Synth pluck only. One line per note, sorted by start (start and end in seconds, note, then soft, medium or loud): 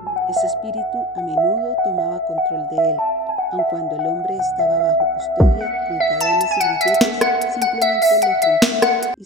0.07 0.15 G#5 medium
0.16 0.34 F#5 medium
0.36 0.54 E5 medium
0.78 1.15 F#5 medium
1.18 1.35 F#5 medium
1.37 1.55 E5 loud
1.58 1.75 E5 medium
1.78 1.96 F#5 medium
1.98 2.36 E5 medium
2.38 2.76 F#5 medium
2.78 2.96 E5 medium
2.99 3.27 A5 loud
3.29 3.38 G#5 medium
3.38 3.56 F#5 medium
3.59 3.77 E5 medium
3.99 4.37 F#5 medium
4.39 4.57 F#5 medium
4.59 4.77 E5 loud
4.80 4.98 E5 medium
5.00 5.18 F#5 medium
5.20 5.58 E5 medium
5.61 5.98 F#5 medium
6.00 6.18 E5 medium
6.21 6.49 A5 loud
6.51 6.60 G#5 medium
6.60 6.78 F#5 medium
6.81 6.99 E5 medium
7.22 7.59 F#5 medium
7.62 7.80 F#5 medium
7.82 8.00 E5 loud
8.02 8.20 E5 medium
8.23 8.40 F#5 medium
8.43 8.80 E5 medium
8.82 9.14 F#5 medium